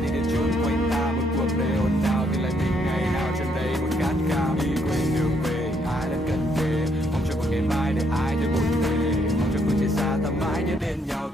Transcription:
Already playing: D#2 D#3 A#3
1.67 G#3
2.24 F#3
3.98 F3
4.55 F#3
5.71 F3
7.42 G#3
7.99 A#3
9.14 G#3
10.29 F#3

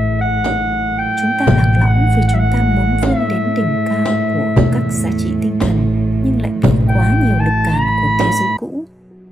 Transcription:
Already playing: A1 A2 E5
0.19 F#5, darbuka ka
0.44 riq, darbuka tek, frame drum
0.96 G5, darbuka ka
1.47 A1 A2, riq, darbuka dum, frame drum
1.75 F#5
2.28 F#5
2.34 E5
2.39 F#5
2.51 darbuka ka
3.03 E5, riq, darbuka tek, frame drum
3.55 darbuka ka
4.05 riq, darbuka tek, frame drum
4.56 E2, riq, darbuka dum, frame drum
5.35 darbuka ka
5.60 A1, riq, darbuka tek, frame drum
6.13 darbuka ka
6.63 A1, riq, darbuka dum, frame drum
6.89 G5
7.40 A5
7.67 B5, riq, darbuka ka
8.20 riq, darbuka tek, frame drum

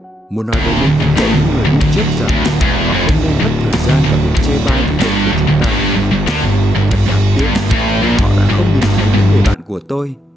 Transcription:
0.53 D1 D2, kick, crash
0.85 D1 D2
1.00 D1 D2
1.17 A1 A2, snare, crash
1.32 D1 D2
1.65 D1 D2
1.80 D1 D2, kick, crash
1.98 D1 D2
2.29 D1 D2, kick
2.45 D1 D2, snare, crash
2.61 E1 E2, kick
2.92 F1 F2
3.08 D1 D2, kick, crash
3.40 D1 D2
3.72 D1 D2, snare, crash
3.88 D1 D2
4.04 D1 D2
4.35 D1 D2, kick, crash
4.67 A#1 A#2, kick
4.83 D1 D2
4.99 G1 G2, snare, crash
5.32 D1 D2
5.47 D1 D2
5.62 G1 G2, kick, crash
5.94 G1 G2
6.11 G1 G2
6.26 D2 D3, snare, crash
6.42 G1 G2
6.74 G1 G2
6.91 G1 G2, kick, crash
7.05 G1 G2
7.39 G1 G2, kick
7.54 G1 G2, snare, crash
7.71 A1 A2, kick
8.02 A#1 A#2
8.18 G1 G2, kick, crash
8.50 G1 G2
8.81 G1 G2, snare, crash
8.97 G1 G2
9.14 G1 G2
9.45 G1 G2, kick, crash

